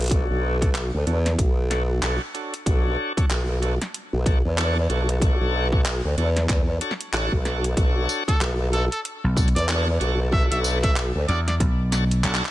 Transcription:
Already playing: wobble bass B1
0.01 closed hi-hat
0.02 closed hi-hat
0.04 closed hi-hat
0.06 closed hi-hat
0.08 closed hi-hat
0.10 tonewheel organ D4 F#4 A4 C#5, kick, closed hi-hat
0.11 closed hi-hat
0.30 wobble bass B1
0.61 tonewheel organ D4 F#4 A4 C#5, kick, closed hi-hat
0.75 clap, closed hi-hat
0.94 wobble bass D2
1.07 wobble bass E2, tonewheel organ D4 F#4 A4 C#5, closed hi-hat
1.26 snare, closed hi-hat
1.38 wobble bass B1, kick, closed hi-hat
1.70 tonewheel organ D4 F#4 A4 C#5, snare, closed hi-hat
2.02 wobble bass B1, tonewheel organ D4 F#4 A4 C#5, clap, closed hi-hat
2.34 tonewheel organ D4 F#4 A4 C#5, closed hi-hat
2.54 closed hi-hat
2.66 wobble bass B1, tonewheel organ D4 F#4 A4 C#5, kick, closed hi-hat
3.17 tonewheel organ D4 F#4 A4 C#5, kick, closed hi-hat
3.30 wobble bass B1, clap, closed hi-hat
3.62 tonewheel organ D4 F#4 A4 C#5, closed hi-hat
3.82 snare, closed hi-hat
3.94 closed hi-hat
4.13 wobble bass B1
4.26 tonewheel organ D4 F#4 A4 C#5, kick, closed hi-hat
4.45 wobble bass E2
4.58 tonewheel organ D4 F#4 A4 C#5, clap, closed hi-hat
4.89 wobble bass B1, tonewheel organ D4 F#4 A4 C#5, closed hi-hat
5.09 closed hi-hat
5.21 tonewheel organ D4 F#4 A4 C#5, kick, closed hi-hat
5.41 wobble bass B1
5.72 tonewheel organ D4 F#4 A4 C#5, kick
5.86 clap, closed hi-hat
6.04 wobble bass D2
6.17 wobble bass E2, tonewheel organ D4 F#4 A4 C#5, closed hi-hat
6.37 snare, closed hi-hat
6.49 wobble bass E2, kick, clap, closed hi-hat
6.81 tonewheel organ D4 F#4 A4 C#5, closed hi-hat
6.91 snare
7.01 closed hi-hat
7.13 wobble bass A1, tonewheel organ D4 F#4 A4 C#5, clap, closed hi-hat
7.32 wobble bass B1, kick
7.45 tonewheel organ D4 F#4 A4 C#5, snare, closed hi-hat
7.64 closed hi-hat
7.77 wobble bass B1, tonewheel organ D4 F#4 A4 C#5, kick, closed hi-hat
8.09 tambourine
8.28 tonewheel organ D4 F#4 A4 C#5, trumpet A4, kick, closed hi-hat
8.41 wobble bass B1, clap, closed hi-hat
8.73 tonewheel organ D4 F#4 A4 C#5, trumpet A4, closed hi-hat
8.92 trumpet A4, closed hi-hat
9.05 closed hi-hat
9.24 slap bass B1
9.36 tonewheel organ D4 F#4 A4 C#5, kick, closed hi-hat, tambourine
9.48 closed hi-hat
9.55 wobble bass E2, trumpet D5, closed hi-hat
9.58 closed hi-hat
9.68 tonewheel organ D4 F#4 A4 C#5, clap, closed hi-hat
10.00 wobble bass B1, tonewheel organ D4 F#4 A4 C#5, closed hi-hat
10.32 tonewheel organ D4 F#4 A4 C#5, trumpet E5, kick
10.51 wobble bass B1, trumpet E5, closed hi-hat
10.64 tambourine
10.83 tonewheel organ D4 F#4 A4 C#5, trumpet E5, kick, closed hi-hat
10.96 clap, closed hi-hat
11.15 wobble bass D2
11.27 slap bass E2, tonewheel organ D4 F#4 A4 C#5, trumpet D5, closed hi-hat
11.47 trumpet D5, snare, closed hi-hat
11.60 slap bass B1, kick, closed hi-hat
11.92 tonewheel organ D4 F#4 A4 C#5, snare, closed hi-hat, tambourine
12.11 closed hi-hat
12.24 slap bass B1, tonewheel organ D4 F#4 A4 C#5, clap, closed hi-hat
12.35 clap
12.45 clap

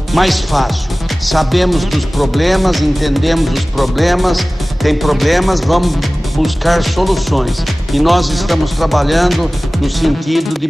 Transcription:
0.08 analog synth bass E1, acid bass F3, open hi-hat
0.18 analog synth bass D1, acid bass G#3, closed hi-hat, high bongo
0.28 acid bass E3, kick, clap, closed hi-hat
0.39 analog synth bass E1, closed hi-hat, high bongo
0.49 analog synth bass E1, acid bass E3, open hi-hat
0.59 analog synth bass E1, acid bass E3, closed hi-hat, high bongo
0.69 acid bass E3, kick, closed hi-hat
0.80 analog synth bass E1, closed hi-hat
0.90 analog synth bass E1, acid bass F3, open hi-hat, high bongo
1.00 analog synth bass E1, acid bass E3, closed hi-hat
1.11 acid bass E3, kick, clap, closed hi-hat, high bongo
1.21 analog synth bass E1, closed hi-hat
1.31 analog synth bass E1, acid bass D3, open hi-hat, high bongo
1.41 analog synth bass E1, acid bass D3, closed hi-hat
1.52 acid bass F3, kick, closed hi-hat
1.62 analog synth bass E1, closed hi-hat, high bongo
1.72 analog synth bass E1, acid bass F3, open hi-hat
1.82 analog synth bass D1, acid bass G#3, closed hi-hat, high bongo
1.93 acid bass E3, kick, clap, closed hi-hat
2.03 analog synth bass E1, closed hi-hat, high bongo
2.13 analog synth bass E1, acid bass E3, open hi-hat
2.24 analog synth bass E1, acid bass E3, closed hi-hat
2.34 acid bass E3, kick, closed hi-hat, high bongo
2.44 analog synth bass E1, closed hi-hat
2.54 analog synth bass E1, acid bass F3, open hi-hat, high bongo
2.65 analog synth bass E1, acid bass E3, closed hi-hat
2.75 acid bass E3, kick, clap, closed hi-hat, high bongo
2.85 analog synth bass E1, closed hi-hat
2.95 analog synth bass E1, acid bass D3, open hi-hat
3.06 analog synth bass E1, acid bass D3, closed hi-hat, high bongo
3.16 acid bass F3, kick, closed hi-hat
3.26 analog synth bass E1, clap, closed hi-hat, high bongo
3.37 analog synth bass E1, acid bass E4, open hi-hat
3.47 analog synth bass D1, acid bass E3, closed hi-hat, high bongo
3.57 acid bass F3, kick, clap, closed hi-hat
3.67 analog synth bass E1, closed hi-hat
3.78 analog synth bass E1, acid bass E3, open hi-hat, high bongo
3.88 analog synth bass E1, acid bass E3, closed hi-hat
3.98 acid bass E3, kick, closed hi-hat
4.08 analog synth bass E1, closed hi-hat, high bongo
4.19 analog synth bass E1, acid bass F3, open hi-hat
4.29 analog synth bass E1, acid bass E3, closed hi-hat, high bongo
4.39 acid bass E3, kick, clap, closed hi-hat
4.50 analog synth bass E1, closed hi-hat
4.60 analog synth bass E1, acid bass D3, open hi-hat, high bongo
4.70 analog synth bass E1, acid bass D3, closed hi-hat
4.80 acid bass F3, kick, closed hi-hat, high bongo
4.91 analog synth bass E1, closed hi-hat
5.01 analog synth bass E1, acid bass F3, open hi-hat, high bongo
5.11 analog synth bass D1, acid bass G#3, closed hi-hat
5.21 acid bass E3, kick, clap, closed hi-hat
5.32 analog synth bass E1, closed hi-hat, high bongo
5.42 analog synth bass E1, acid bass E3, open hi-hat
5.52 analog synth bass E1, acid bass E3, closed hi-hat, high bongo
5.63 acid bass E3, kick, closed hi-hat
5.73 analog synth bass E1, closed hi-hat, high bongo
5.83 analog synth bass E1, acid bass F3, open hi-hat
5.93 analog synth bass E1, acid bass E3, closed hi-hat
6.04 acid bass E3, kick, clap, closed hi-hat, high bongo
6.14 analog synth bass E1, closed hi-hat
6.24 analog synth bass E1, acid bass D3, open hi-hat, high bongo
6.35 analog synth bass E1, acid bass D3, closed hi-hat
6.45 acid bass F3, kick, closed hi-hat, high bongo
6.55 analog synth bass E1, closed hi-hat
6.65 analog synth bass E1, acid bass F3, open hi-hat
6.76 analog synth bass D1, acid bass G#3, closed hi-hat, high bongo
6.86 acid bass E3, kick, clap, closed hi-hat
6.96 analog synth bass E1, closed hi-hat, high bongo
7.06 analog synth bass E1, acid bass E3, open hi-hat
7.17 analog synth bass E1, acid bass E3, closed hi-hat, high bongo
7.27 acid bass E3, kick, closed hi-hat
7.37 analog synth bass E1, closed hi-hat
7.48 analog synth bass E1, acid bass F3, open hi-hat, high bongo
7.58 analog synth bass E1, acid bass E3, closed hi-hat
7.68 acid bass E3, kick, clap, closed hi-hat, high bongo
7.78 analog synth bass E1, closed hi-hat
7.89 analog synth bass E1, acid bass D3, open hi-hat, high bongo
7.99 analog synth bass E1, acid bass D3, closed hi-hat
8.09 acid bass F3, kick, closed hi-hat
8.19 analog synth bass E1, closed hi-hat, high bongo
8.30 analog synth bass E1, acid bass F3, open hi-hat
8.40 analog synth bass D1, acid bass G#3, closed hi-hat, high bongo
8.50 acid bass E3, kick, clap, closed hi-hat
8.61 analog synth bass E1, closed hi-hat, high bongo
8.71 analog synth bass E1, acid bass E3, open hi-hat
8.81 analog synth bass E1, acid bass E3, closed hi-hat
8.91 acid bass E3, kick, closed hi-hat, high bongo
9.02 analog synth bass E1, closed hi-hat
9.12 analog synth bass E1, acid bass F3, open hi-hat, high bongo
9.22 analog synth bass E1, acid bass E3, closed hi-hat
9.32 acid bass E3, kick, clap, closed hi-hat, high bongo
9.43 analog synth bass E1, closed hi-hat
9.53 analog synth bass E1, acid bass D3, open hi-hat
9.63 analog synth bass E1, acid bass D3, closed hi-hat, high bongo
9.74 acid bass F3, kick, closed hi-hat
9.84 analog synth bass E1, clap, closed hi-hat, high bongo
9.94 analog synth bass E1, acid bass E3, open hi-hat
10.04 analog synth bass D1, acid bass B3, closed hi-hat, high bongo
10.15 acid bass E3
10.35 acid bass E4, closed hi-hat
10.40 closed hi-hat
10.45 acid bass G#3, closed hi-hat
10.51 closed hi-hat

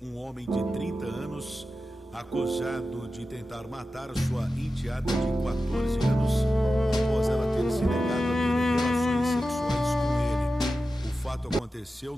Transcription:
0.47 upright piano F2 F3 G3 A3
0.52 upright piano E4
2.32 upright piano A3 C4 F4
4.15 upright bass F1, brush sweep, snare
5.05 upright piano F3 G3, brush sweep, snare, hi-hat pedal
5.13 upright piano C4 E4
5.72 tenor saxophone A#3
6.00 upright bass C2, upright piano G3 A3 D4, tenor saxophone A3, brush sweep, snare
6.64 upright piano C5
6.92 upright piano A4, brush sweep, snare, hi-hat pedal
7.26 upright piano G4
7.56 upright piano F4
7.62 tenor saxophone A#3
7.70 tenor saxophone A3
7.77 tenor saxophone G3 A3
7.81 upright bass E2, upright piano F#3 G#3, brush sweep
7.87 tenor saxophone B3, upright piano B3 D4
7.93 upright piano E4
8.78 brush sweep, snare, hi-hat pedal
9.42 tenor saxophone D4
9.69 upright bass B1, brush sweep, snare
10.60 brush sweep, snare, hi-hat pedal
11.51 upright bass A1, upright piano E3 A3 B3 C#4, brush sweep, snare
11.55 upright piano G#4

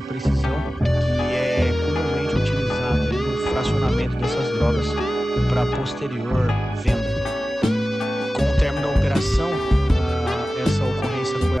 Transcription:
Already playing: tonewheel organ B3 C#4 G4
0.25 double bass C#2
0.44 clean electric guitar E3 A3 C#4 G4
0.79 double bass E1, tonewheel organ G#3 D4 F#4
0.85 lead electric guitar D5
1.19 clean electric guitar E3 B3 D4 G#4
1.58 double bass E2
1.62 lead electric guitar A#4
1.96 clean electric guitar E3 B3 D4 G#4
2.33 double bass G#1, lead electric guitar B4
2.70 double bass E1, clean electric guitar E3 B3 D4 G#4
2.90 double bass D2
3.12 lead electric guitar G#4
3.46 clean electric guitar E3 B3 D4 G#4
3.66 double bass G#1
3.85 double bass B1, lead electric guitar A#4
4.23 clean electric guitar E3 B3 D4 G#4, lead electric guitar A#4
4.61 double bass D2
4.81 lead electric guitar G#4
4.98 clean electric guitar E3 B3 D4 G#4, lead electric guitar G#4
5.36 double bass B1
5.73 clean electric guitar E3 B3 D4 G#4
6.12 tonewheel organ E5
6.31 double bass G#1
6.49 clean electric guitar E3 B3 D4 G#4, tonewheel organ G#5
6.87 double bass A1, tonewheel organ B3 C#4 G4, lead electric guitar C#5, kick, closed hi-hat
7.07 closed hi-hat
7.25 clean electric guitar E3 A3 C#4 G4, snare, closed hi-hat
7.63 double bass A2, lead electric guitar B4, snare, closed hi-hat
8.00 clean electric guitar E3 A3 C#4 G4, closed hi-hat
8.20 snare
8.38 double bass C#2, lead electric guitar C#5, closed hi-hat
8.58 kick
8.77 double bass A1, clean electric guitar E3 A3 C#4 G4, closed hi-hat
8.96 double bass G1, kick, closed hi-hat
9.15 lead electric guitar G4, snare, closed hi-hat
9.34 kick
9.52 clean electric guitar E3 A3 C#4 G4, open hi-hat
9.71 double bass C#2, kick
9.89 double bass E2, lead electric guitar A4, kick, closed hi-hat
10.09 closed hi-hat
10.27 clean electric guitar E3 A3 C#4 G4, lead electric guitar A4, closed hi-hat
10.47 closed hi-hat
10.66 double bass G1, snare, closed hi-hat
10.85 closed hi-hat
11.02 clean electric guitar E3 A3 C#4 G4, lead electric guitar G4, closed hi-hat
11.41 double bass E2, closed hi-hat

